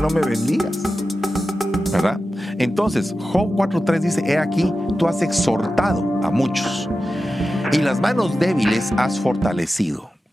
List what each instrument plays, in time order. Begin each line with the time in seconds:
0.09 kalimba D4, closed hi-hat, shaker
0.23 kalimba D4, cross-stick, closed hi-hat, shaker
0.35 open hi-hat, shaker
0.48 kalimba D3, closed hi-hat, shaker
0.60 kalimba F4, cross-stick, closed hi-hat, high conga, shaker
0.73 closed hi-hat, shaker
0.85 kalimba G3, cross-stick, open hi-hat, high conga, shaker
0.98 kalimba D4, closed hi-hat, shaker
1.10 closed hi-hat, shaker
1.24 kalimba D4, cross-stick, open hi-hat, shaker
1.35 kalimba G3, cross-stick, open hi-hat, high conga, low conga, shaker
1.49 cross-stick, closed hi-hat, shaker
1.61 kalimba G4, cross-stick, closed hi-hat, shaker
1.74 kalimba G3, cross-stick, closed hi-hat, low conga, shaker
1.86 open hi-hat, high conga, low conga, shaker
1.99 kalimba A3, cross-stick, closed hi-hat, shaker
2.11 string section A#2 G3 D4 F4, kalimba G3
2.37 kalimba F3
2.61 kalimba D4, clap
2.75 kalimba A#3
2.87 high conga
3.00 kalimba F3
3.12 kalimba D4
3.37 kalimba D4, low conga
3.50 kalimba G3
3.62 clap
3.76 kalimba A#3
3.88 kalimba G3
4.13 kalimba D4
4.26 kalimba D4
4.51 kalimba D3
4.63 kalimba F4, clap, high conga
4.88 kalimba G3, high conga
5.02 kalimba D4
5.27 kalimba D4
5.38 kalimba D3, high conga, low conga
5.64 kalimba F4, clap
5.78 kalimba D4, low conga
5.89 high conga, low conga
6.03 kalimba D4
6.14 string section C3 A3, kalimba G3
6.40 kalimba F3
6.65 kalimba D4, clap
6.78 kalimba A3
6.90 high conga
7.03 kalimba F3
7.15 kalimba D4
7.40 kalimba D4, low conga
7.54 kalimba G3
7.66 clap
7.79 kalimba A3
7.91 kalimba G3
8.16 string section C4, kalimba D4
8.30 kalimba D4
8.55 kalimba D3
8.66 kalimba F4, clap, high conga
8.92 kalimba G3, high conga
9.05 kalimba D4
9.30 kalimba D4
9.42 kalimba D3, high conga, low conga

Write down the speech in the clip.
no me bendigas. ¿Verdad? Entonces, Job 4.3 dice, he aquí, tú has exhortado a muchos y las manos débiles has fortalecido.